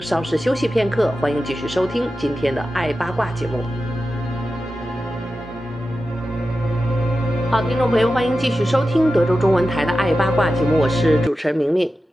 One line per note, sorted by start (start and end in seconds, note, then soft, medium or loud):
0.07 3.03 A#1 soft
0.07 3.03 A#2 soft
0.07 3.03 C4 soft
0.07 3.03 F4 soft
0.07 3.03 G#4 soft
0.07 5.63 F6 soft
0.45 2.66 C6 soft
0.83 4.44 G6 soft
1.57 5.64 G#6 soft
3.07 6.01 A#1 soft
3.07 6.01 A#2 soft
3.07 6.01 C4 soft
3.07 6.01 F4 soft
3.07 6.01 G#4 soft
4.44 5.64 F#6 soft
6.05 9.01 A#1 medium
6.05 9.01 A#2 medium
6.05 9.01 C#4 soft
6.05 9.01 F4 soft
6.05 9.00 C5 medium
6.05 11.27 C6 soft
6.05 10.89 D6 soft
9.04 11.27 A#1 medium
9.04 11.27 A#2 medium
9.04 11.27 C#4 medium
9.04 11.27 F4 medium
9.04 11.27 C5 medium
9.04 11.26 F6 soft